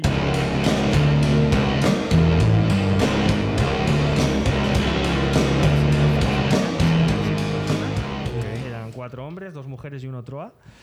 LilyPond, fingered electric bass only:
\new Staff \with { instrumentName = "Fingered electric bass" } { \clef bass \time 4/4 \key cis \minor \tempo 4 = 102 cis,,4. d,,4 cis,,8 r8 e,,8 | a,,8 g,,8 cis,,8 gis,,8 cis,,8 d,,8 cis,,8 cis,,8 | cis,,4. d,,4 cis,,8 r8 e,,8 | gis,,4. cis,,8 b,,8 cis,,8 d,,4 | }